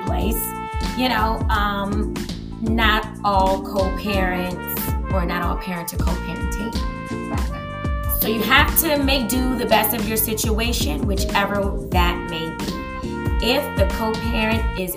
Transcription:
Already playing: A4
0.06 A#1 A3 C4 D4 F4, kick, closed hi-hat, shaker
0.29 A4, shaker
0.44 closed hi-hat, shaker
0.66 muted fretless electric bass stroke, shaker
0.81 F2, snare, closed hi-hat, shaker
1.03 shaker
1.17 open hi-hat, low conga, shaker
1.39 kick, shaker
1.55 A1, closed hi-hat, shaker
1.77 shaker
1.92 A3 C4 D4 F4, kick, closed hi-hat, low conga, shaker
2.14 high conga, shaker
2.29 A1, snare, closed hi-hat, shaker
2.52 shaker
2.66 A3 C4 D4 F4, kick, closed hi-hat, low conga, shaker
2.88 muted fretless electric bass stroke, shaker
3.03 A#1, closed hi-hat, shaker
3.26 high conga, shaker
3.39 A3 C4 D4 G4, closed hi-hat, shaker
3.63 muted fretless electric bass stroke, shaker
3.76 F2 C5, snare, closed hi-hat, shaker
4.00 shaker
4.05 D5
4.14 A3 C4 D4 F4, closed hi-hat, low conga, shaker
4.29 A#4
4.36 shaker
4.51 D2 A#4, closed hi-hat, shaker
4.74 high conga, shaker
4.79 A4
4.87 kick, closed hi-hat, low conga, shaker
5.02 C5
5.10 kick, high conga, shaker
5.25 A3 C4 D4 G4 D5
5.53 A4
5.99 A#1 A#4, kick, closed hi-hat, crash, shaker
6.22 shaker
6.36 closed hi-hat, shaker
6.60 shaker
6.73 A1 C5, snare, closed hi-hat, shaker
6.95 shaker
7.10 A#1 A#3 D4 F4 A4, open hi-hat, low conga, shaker
7.33 kick, shaker
7.47 G1 D5, closed hi-hat, high conga, shaker
7.70 shaker
7.84 kick, closed hi-hat, shaker
8.08 high conga, shaker
8.21 B1 A#3 D4 F4 A#4 C5, snare, closed hi-hat, shaker
8.45 shaker
8.59 A#4, kick, closed hi-hat, high conga, low conga, shaker
8.81 shaker
8.95 C2, closed hi-hat, shaker
9.18 snare, shaker
9.31 A#3 D4 D#4 G4, closed hi-hat, shaker
9.55 shaker
9.69 A1, snare, closed hi-hat, shaker
9.91 shaker
10.06 G1, open hi-hat, low conga, shaker
10.28 shaker
10.43 F1, kick, closed hi-hat, high conga, shaker
10.66 shaker
10.80 A3 C4 D#4 G4, kick, closed hi-hat, shaker
11.03 G4 C5, kick, high conga, shaker
11.17 A1 A4 D#5, snare, closed hi-hat, shaker
11.41 G4 C5, shaker
11.55 closed hi-hat, high conga, low conga, shaker
11.77 shaker
11.91 A#1 A3 C4 D4 F4 A#4, kick, closed hi-hat, shaker
12.15 shaker
12.29 closed hi-hat, shaker
12.52 shaker
12.65 C2 C5, snare, closed hi-hat, shaker
12.89 shaker
13.02 D2 A3 C4 D4 F4 A#4, open hi-hat, low conga, shaker
13.25 kick, shaker
13.40 F2, closed hi-hat, high conga, shaker
13.62 shaker
13.77 kick, closed hi-hat, shaker
14.00 high conga, shaker
14.14 A1, snare, closed hi-hat, shaker
14.37 shaker
14.52 kick, closed hi-hat, high conga, low conga, shaker
14.73 shaker

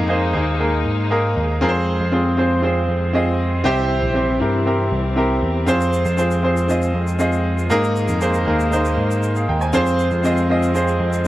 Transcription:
Already playing: F2 G#2 G#3 A#3 D#4 G#4 A#4
0.08 A#3 D#4 G#4 C5
0.33 D#2 A#3 D#4 G#4 A#4
0.59 A#3 D#4 G#4 A#4
0.86 G#2
1.10 A#3 D#4 G#4 A#4
1.37 D#2
1.61 F2 F3 C4 F4 G#4 A#4
1.69 C5
2.00 F2
2.12 C4 F4 G#4 C5
2.37 C4 F4 G#4 C5
2.63 C4 F4 G#4 C5
2.89 F2
3.13 C4 F4 G#4 D#5
3.64 C2 C3 E3 G3 C4 E4 G4 C5
4.02 A#1
4.14 C4 E4 G4 C5
4.40 G2 C4 E4 G4 A#4
4.66 C4 E4 G4 A#4
4.91 C2
5.16 C4 E4 G4 A#4
5.42 E2
5.66 F2 F3 G#3 C4 F4 G#4 C5, shaker
5.81 shaker
5.93 shaker
6.06 F2, shaker
6.17 C4 F4 G#4 C5, shaker
6.31 shaker
6.43 C4 F4 G#4 C5
6.57 shaker
6.68 C4 F4 G#4 D#5, shaker
6.82 shaker
6.94 F2
7.07 shaker
7.19 C4 F4 G#4 D#5, shaker
7.32 shaker
7.58 shaker
7.70 G#2 D#3 A#3 D#4 G#4 A#4, shaker
7.84 shaker
7.96 shaker
8.08 F2, shaker
8.20 A#3 D#4 G#4 C5, shaker
8.34 shaker
8.46 D#2 A#3 D#4 G#4 A#4
8.60 shaker
8.71 A#3 D#4 G#4 C5, shaker
8.85 shaker
8.98 G#2
9.11 shaker
9.23 shaker
9.35 G#4 F5, shaker
9.48 D#2 A#4 G5
9.61 C5 G#5, shaker
9.73 F2 F3 G#3 C4 F4 G#4 C5, shaker
9.86 shaker
9.99 shaker
10.11 F2, shaker
10.24 C4 F4 G#4 D#5, shaker
10.37 shaker
10.49 C4 F4 G#4 D#5
10.63 shaker
10.74 C4 F4 G#4 C5, shaker
10.88 shaker
11.00 F2
11.13 shaker

